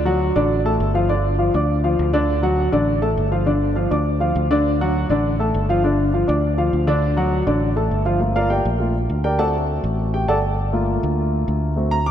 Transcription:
0.00 0.31 D2 loud
0.05 0.30 F#3 medium
0.05 0.30 F#4 medium
0.05 0.31 F#5 medium
0.36 0.77 A1 medium
0.36 0.60 D3 medium
0.36 0.60 D4 medium
0.36 0.60 D5 medium
0.65 0.90 A3 medium
0.65 0.90 A4 medium
0.65 0.90 A5 medium
0.80 1.49 G1 medium
0.94 1.07 F3 medium
0.94 1.07 F4 medium
0.94 1.07 F5 medium
1.09 1.34 D3 medium
1.09 1.34 D4 medium
1.09 1.34 D5 medium
1.38 1.51 F3 medium
1.38 1.51 F4 medium
1.38 1.52 F5 medium
1.54 1.96 D2 loud
1.54 1.79 D4 medium
1.54 1.79 D5 medium
1.54 1.79 D6 medium
1.84 2.08 F3 medium
1.84 2.09 F4 medium
1.84 2.08 F5 medium
1.99 2.68 D2 loud
2.13 2.38 D3 loud
2.13 2.38 D4 loud
2.13 2.38 D5 medium
2.43 2.67 F#3 medium
2.43 2.68 F#4 medium
2.43 2.68 F#5 medium
2.72 3.14 A1 medium
2.72 2.97 D3 medium
2.72 2.97 D4 medium
2.72 2.97 D5 medium
3.02 3.26 A3 medium
3.02 3.27 A4 medium
3.02 3.27 A5 medium
3.17 3.86 G1 loud
3.32 3.44 F3 medium
3.32 3.44 F4 medium
3.32 3.44 F5 medium
3.46 3.71 D3 medium
3.46 3.71 D4 medium
3.46 3.71 D5 medium
3.75 3.88 F3 medium
3.75 3.88 F4 medium
3.75 3.89 F5 medium
3.91 4.33 D2 loud
3.91 4.15 D4 medium
3.91 4.16 D5 medium
3.91 4.16 D6 medium
4.20 4.45 F3 medium
4.20 4.45 F4 medium
4.20 4.45 F5 medium
4.35 5.04 D2 loud
4.51 4.75 D3 medium
4.51 4.75 D4 loud
4.51 4.75 D5 loud
4.81 5.05 F#3 medium
4.81 5.05 F#4 medium
4.81 5.05 F#5 medium
5.10 5.51 A1 loud
5.10 5.34 D3 medium
5.10 5.35 D4 medium
5.10 5.35 D5 medium
5.39 5.64 A3 medium
5.39 5.64 A4 medium
5.39 5.64 A5 medium
5.54 6.23 G1 loud
5.69 5.81 F3 medium
5.69 5.81 F4 medium
5.69 5.82 F5 medium
5.84 6.08 D3 medium
5.84 6.08 D4 medium
5.84 6.09 D5 medium
6.13 6.26 F3 medium
6.13 6.26 F4 medium
6.13 6.26 F5 medium
6.28 6.70 D2 loud
6.28 6.52 D4 medium
6.28 6.52 D5 medium
6.28 6.53 D6 medium
6.58 6.82 F3 medium
6.58 6.82 F4 medium
6.58 6.82 F5 medium
6.73 7.41 D2 loud
6.87 7.12 D3 medium
6.87 7.12 D4 loud
6.87 7.12 D5 medium
7.17 7.41 F#3 medium
7.17 7.41 F#4 medium
7.17 7.42 F#5 medium
7.47 7.88 A1 loud
7.47 7.71 D3 medium
7.47 7.71 D4 medium
7.47 7.71 D5 medium
7.76 8.00 A3 medium
7.76 8.01 A4 medium
7.76 8.01 A5 medium
7.91 8.60 G1 medium
8.05 8.18 F3 medium
8.05 8.18 F4 medium
8.05 8.18 F5 medium
8.20 8.78 A3 medium
8.20 8.78 A#3 soft
8.20 8.35 F4 medium
8.36 8.50 F4 medium
8.36 8.49 A#4 medium
8.36 8.49 D5 medium
8.36 8.50 F5 medium
8.50 8.65 G4 medium
8.50 8.65 A#4 medium
8.50 8.65 D5 medium
8.50 8.65 G5 medium
8.65 9.07 A#1 medium
8.79 8.93 A3 soft
8.79 8.93 A#3 soft
8.79 8.93 F4 medium
9.09 9.78 D2 medium
9.24 9.39 G4 medium
9.24 9.39 A#4 medium
9.24 9.38 D5 medium
9.24 9.39 G5 medium
9.38 10.53 A3 medium
9.38 10.54 C4 soft
9.38 10.54 F#4 medium
9.38 9.54 A4 medium
9.38 9.54 D5 medium
9.38 9.54 F#5 medium
9.38 9.53 A5 medium
9.84 10.25 A1 loud
10.14 10.28 G4 medium
10.14 10.28 G5 medium
10.28 10.97 G1 medium
10.28 10.38 A4 medium
10.28 10.37 D5 medium
10.28 10.37 F#5 medium
10.28 10.37 A5 medium
10.72 11.72 A3 medium
10.72 11.73 A#3 medium
10.72 11.73 F4 medium
11.03 11.44 D2 loud
11.48 12.10 D2 medium
11.76 11.96 A3 medium
11.76 11.97 C4 soft
11.76 11.97 F#4 medium
11.91 12.06 A#5 loud
12.06 12.10 D6 loud

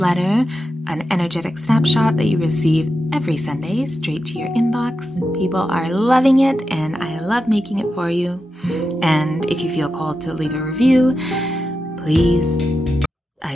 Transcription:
0.00 1.66 D#3 medium
0.00 1.68 A#3 medium
0.00 1.70 C#4 soft
0.00 1.72 F#4 medium
0.00 1.25 A#4 medium
1.69 5.14 D#3 medium
1.69 5.16 A#3 medium
1.76 5.18 C#4 medium
1.76 1.84 F4 medium
1.86 5.23 F#4 medium
4.36 5.21 F#4 medium
5.16 8.62 F3 medium
5.16 8.63 C4 soft
5.22 8.65 D#4 medium
5.22 6.04 A#4 medium
5.26 8.67 G#4 medium
6.52 6.96 G#4 medium
6.96 7.78 F4 medium
7.83 8.69 G#4 medium
8.63 10.79 F3 medium
8.63 10.81 C4 soft
8.69 10.83 D#4 medium
8.69 9.40 C5 medium
8.74 8.79 E4 medium
8.81 10.88 F4 medium
9.40 9.55 G#4 medium
9.57 10.44 F4 medium
10.45 11.70 D#4 medium
10.85 12.15 F3 soft
10.85 12.16 C4 soft
10.85 12.10 D#4 soft
10.90 10.96 G4 soft
10.96 12.21 G#3 soft
11.31 12.13 G4 medium
12.11 13.05 D#4 medium
12.15 12.77 D#2 medium
12.15 13.05 A#3 medium
12.15 13.05 C#4 medium
12.15 13.00 A#4 loud
12.15 kick loud
12.15 closed hi-hat medium
12.22 13.05 F#4 medium
12.59 closed hi-hat medium
12.86 13.05 C#2 medium
12.86 closed hi-hat soft
13.02 closed hi-hat medium

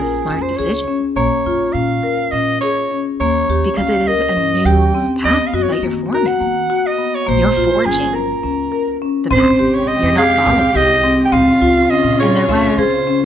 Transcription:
0.00 0.20 A#1 medium
0.00 0.43 G#4 medium
0.00 0.20 A#4 medium
0.29 0.54 F2 medium
0.29 0.49 C#4 soft
0.42 0.58 C5 medium
0.57 0.83 C#2 medium
0.57 0.77 G#4 medium
0.57 1.02 C#5 medium
0.88 1.06 C#4 medium
1.16 1.29 A#1 medium
1.16 1.35 A#3 medium
1.16 1.74 C#5 medium
1.46 1.58 F2 medium
1.46 1.65 F4 medium
1.73 1.99 A#2 medium
1.73 1.93 C#4 medium
1.73 2.33 F5 medium
2.03 2.22 A#4 medium
2.32 2.57 A#2 medium
2.32 2.52 C#4 medium
2.32 2.60 D#5 medium
2.61 2.81 G#4 medium
2.61 3.02 C#5 medium
2.91 3.10 C#4 medium
3.20 3.45 D#2 medium
3.20 3.39 A#3 medium
3.20 3.79 C#5 medium
3.49 3.62 D#2 medium
3.49 3.68 G4 medium
3.77 4.27 C#2 medium
3.77 3.96 C#4 medium
3.77 4.09 F5 medium
4.07 4.26 A#4 medium
4.07 4.67 D#5 medium
4.37 4.61 G2 medium
4.37 4.55 C#4 medium
4.65 4.90 D#2 medium
4.65 4.84 G4 medium
4.65 5.10 G5 medium
4.95 5.13 C4 medium
5.24 5.36 D#2 medium
5.24 5.42 B3 medium
5.24 5.49 D#5 medium
5.47 5.56 F5 medium
5.53 5.65 F#2 medium
5.53 5.72 F#4 medium
5.53 5.64 D#5 medium
5.62 5.74 C#5 medium
5.73 5.82 D#5 medium
5.82 6.06 D#3 medium
5.82 6.01 A#3 medium
6.13 6.30 F#4 medium
6.13 6.28 A#4 medium
6.27 6.88 F#5 medium
6.41 6.65 D#3 medium
6.41 6.59 A#3 medium
6.70 6.88 F#4 medium
6.87 7.17 D#5 medium
6.98 7.17 B3 medium
7.15 7.30 C#5 medium
7.27 7.52 A#1 medium
7.27 7.45 A#3 medium
7.27 7.87 C5 medium
7.56 7.69 A#1 medium
7.56 7.74 F4 medium
7.85 8.34 G1 medium
7.85 8.04 C#4 medium
7.85 8.16 G#4 medium
8.13 8.32 A#4 medium
8.13 9.02 A#4 medium
8.43 8.68 C#2 medium
8.43 8.61 C#4 medium
8.72 8.90 A#4 medium
9.02 9.20 C#4 medium
9.29 9.43 G#1 medium
9.29 11.31 C3 medium
9.29 11.31 G#3 medium
9.29 9.49 C4 medium
9.29 11.31 G4 medium
9.29 9.76 C5 medium
9.29 frame drum medium
9.59 9.84 G#1 medium
9.59 9.77 G4 medium
9.74 9.89 C#5 medium
9.88 10.06 C4 medium
9.88 10.17 D#5 medium
10.03 10.63 F2 medium
10.17 10.35 G#4 medium
10.17 10.78 F5 loud
10.46 10.64 C4 medium
10.46 frame drum medium
10.75 11.23 C2 medium
10.75 10.93 G4 medium
10.75 11.19 D#5 medium
11.04 11.22 C4 medium
11.25 11.34 G5 medium
11.32 11.45 C#2 medium
11.32 13.24 C#3 medium
11.32 11.51 C4 medium
11.32 13.24 C#4 medium
11.32 13.24 F4 medium
11.32 11.92 F5 loud
11.32 frame drum medium
11.61 11.86 C#2 medium
11.61 11.80 F4 medium
11.90 12.09 C#4 medium
11.90 12.20 D#5 medium
12.04 12.65 A#2 medium
12.20 12.38 G#4 medium
12.20 12.80 C#5 medium
12.20 frame drum soft
12.49 12.67 C#4 medium
12.49 frame drum medium
12.78 13.24 C#3 medium
12.78 12.97 G#4 medium
12.78 13.22 C5 medium
13.07 13.24 C#4 medium

